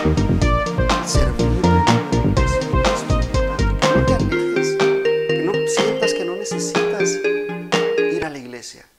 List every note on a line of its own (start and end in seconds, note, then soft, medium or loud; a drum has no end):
0.00 0.40 D#3 medium
0.00 0.11 G3 loud
0.00 0.40 G3 medium
0.00 2.33 A#3 medium
0.00 0.11 D#4 medium
0.00 0.11 A#4 loud
0.05 0.13 D#2 medium
0.17 0.25 G1 medium
0.17 0.35 G3 medium
0.17 0.35 D#4 medium
0.17 0.36 A#4 loud
0.17 closed hi-hat medium
0.29 0.38 F1 loud
0.41 0.58 A#1 loud
0.41 2.35 D3 medium
0.41 0.60 F3 loud
0.41 2.35 F3 medium
0.41 0.60 D4 medium
0.41 0.60 A#4 loud
0.41 0.63 D5 loud
0.41 kick loud
0.41 closed hi-hat loud
0.66 0.84 F3 medium
0.66 0.84 D4 medium
0.66 0.84 A#4 medium
0.66 closed hi-hat medium
0.78 0.86 A#1 medium
0.78 0.99 C5 medium
0.78 kick medium
0.90 1.09 F3 medium
0.90 1.09 D4 medium
0.90 1.09 C5 medium
0.90 snare medium
0.90 clap loud
0.90 closed hi-hat medium
1.15 1.31 C2 medium
1.15 1.33 F3 medium
1.15 1.33 D4 medium
1.15 1.33 A#4 medium
1.15 1.25 D5 medium
1.15 kick loud
1.15 closed hi-hat medium
1.39 1.56 A#1 medium
1.39 1.57 F3 medium
1.39 1.57 D4 medium
1.39 1.58 A#4 loud
1.39 closed hi-hat medium
1.63 1.80 F2 medium
1.63 1.82 F3 medium
1.63 1.82 D4 medium
1.63 1.98 A#4 medium
1.63 1.82 A#4 loud
1.63 closed hi-hat medium
1.88 1.96 A#2 loud
1.88 2.06 F3 medium
1.88 2.06 D4 medium
1.88 2.06 A#4 loud
1.88 snare loud
1.88 clap loud
1.88 closed hi-hat loud
2.12 2.20 A#1 loud
2.12 2.30 F3 medium
2.12 2.31 D4 medium
2.12 2.31 A#4 loud
2.12 closed hi-hat medium
2.25 2.33 G1 loud
2.36 2.53 C2 loud
2.36 4.30 C3 medium
2.36 2.55 D#3 loud
2.36 4.30 D#3 medium
2.36 4.30 G3 medium
2.36 4.30 A#3 medium
2.36 2.55 C4 medium
2.36 4.30 D#4 medium
2.36 2.55 A#4 loud
2.36 2.58 C5 loud
2.36 kick loud
2.36 closed hi-hat loud
2.61 2.79 D#3 medium
2.61 2.79 C4 medium
2.61 2.80 A#4 medium
2.61 closed hi-hat medium
2.73 2.81 C2 loud
2.73 2.94 C5 medium
2.73 kick medium
2.85 3.04 D#3 medium
2.85 3.04 C4 medium
2.85 3.04 A#4 medium
2.85 snare medium
2.85 clap loud
2.85 closed hi-hat medium
3.10 3.26 A#1 medium
3.10 3.28 D#3 medium
3.10 3.28 C4 medium
3.10 3.28 A#4 medium
3.10 3.20 D#5 medium
3.10 kick loud
3.10 closed hi-hat medium
3.22 closed hi-hat medium
3.34 3.52 D#3 medium
3.34 3.53 C4 medium
3.34 3.53 A#4 medium
3.34 3.55 C5 medium
3.34 kick medium
3.34 closed hi-hat loud
3.58 3.75 G1 medium
3.58 3.77 D#3 medium
3.58 3.77 C4 medium
3.58 3.69 A#4 medium
3.58 3.77 A#4 loud
3.58 kick medium
3.58 closed hi-hat medium
3.83 4.01 D#3 loud
3.83 4.01 C4 medium
3.83 4.01 A#4 loud
3.83 4.17 C5 medium
3.83 snare medium
3.83 clap loud
3.83 closed hi-hat loud
3.95 4.03 C2 medium
4.07 4.16 F1 medium
4.07 4.26 D#3 medium
4.07 4.26 C4 medium
4.07 4.26 A#4 medium
4.07 closed hi-hat medium
4.20 4.28 G1 medium
4.20 closed hi-hat medium
4.31 4.50 D#3 medium
4.31 4.50 C4 medium
4.31 4.55 F4 medium
4.31 4.50 A#4 loud
4.56 4.74 D#3 medium
4.56 4.74 C4 medium
4.56 4.79 G4 medium
4.56 4.75 G4 loud
4.80 4.99 D#3 medium
4.80 4.99 C4 medium
4.80 5.06 G4 medium
4.80 4.99 A#4 medium
4.80 snare medium
4.80 clap medium
5.05 5.23 D#3 medium
5.05 5.23 C4 medium
5.05 5.28 A#4 medium
5.05 5.23 A#4 medium
5.29 5.48 D#3 medium
5.29 5.48 C4 medium
5.29 5.48 F4 medium
5.29 5.40 A#4 medium
5.54 5.72 D#3 medium
5.54 5.72 C4 medium
5.54 5.76 A#4 medium
5.54 5.72 A#4 medium
5.78 5.96 D#3 medium
5.78 5.96 C4 medium
5.78 5.97 A#4 loud
5.78 6.03 C5 medium
5.78 snare medium
5.78 clap loud
6.02 6.41 F3 medium
6.02 6.42 D4 medium
6.02 6.42 G#4 medium
6.02 6.78 A#4 medium
6.51 6.69 F3 medium
6.51 6.70 D4 medium
6.51 6.70 G#4 loud
6.75 6.94 F3 medium
6.75 6.94 D4 medium
6.75 7.01 G#4 medium
6.75 6.94 G#4 medium
6.75 snare medium
6.75 clap medium
7.00 7.18 F3 medium
7.00 7.18 D4 medium
7.00 7.19 F4 medium
7.00 7.25 G4 medium
7.24 7.43 F3 medium
7.24 7.43 D4 medium
7.24 7.75 G#4 medium
7.24 7.43 G#4 medium
7.49 7.67 F3 medium
7.49 7.67 D4 medium
7.49 7.67 G#4 medium
7.73 7.91 F3 medium
7.73 7.92 D4 medium
7.73 7.92 G#4 loud
7.73 7.98 A#4 medium
7.73 snare medium
7.73 clap loud
7.97 8.16 F3 medium
7.97 8.16 D4 medium
7.97 8.23 G#4 medium
7.97 8.16 G#4 medium